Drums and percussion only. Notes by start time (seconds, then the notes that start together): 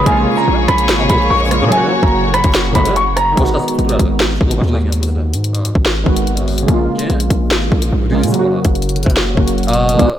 0.06 kick, closed hi-hat
0.68 kick, cross-stick, closed hi-hat
0.78 closed hi-hat
0.89 snare, closed hi-hat
1.10 kick, closed hi-hat
1.51 cross-stick, closed hi-hat
1.72 closed hi-hat
2.03 kick
2.34 cross-stick, closed hi-hat
2.44 kick, closed hi-hat
2.55 snare, closed hi-hat
2.75 kick, closed hi-hat
2.85 closed hi-hat
2.96 closed hi-hat
3.17 cross-stick, closed hi-hat
3.37 kick, closed hi-hat
3.68 closed hi-hat
3.79 closed hi-hat
3.89 closed hi-hat
3.99 kick, closed hi-hat
4.20 snare
4.41 kick
4.51 closed hi-hat
4.92 closed hi-hat
5.03 closed hi-hat
5.34 closed hi-hat
5.44 closed hi-hat
5.55 closed hi-hat
5.65 closed hi-hat
5.75 kick
5.86 snare
6.06 kick
6.16 closed hi-hat
6.27 closed hi-hat
6.37 closed hi-hat
6.48 open hi-hat
6.58 closed hi-hat
6.68 kick, closed hi-hat
6.99 closed hi-hat
7.10 closed hi-hat
7.20 closed hi-hat
7.30 kick, closed hi-hat
7.51 snare
7.72 kick
7.82 closed hi-hat
8.23 closed hi-hat
8.34 closed hi-hat
8.65 kick, closed hi-hat
8.75 closed hi-hat
8.82 closed hi-hat
8.89 closed hi-hat
8.96 closed hi-hat
9.03 kick, closed hi-hat
9.10 closed hi-hat
9.17 snare
9.37 kick
9.48 closed hi-hat
9.58 closed hi-hat
9.63 closed hi-hat
9.68 closed hi-hat
9.73 closed hi-hat
9.89 closed hi-hat
9.99 kick, closed hi-hat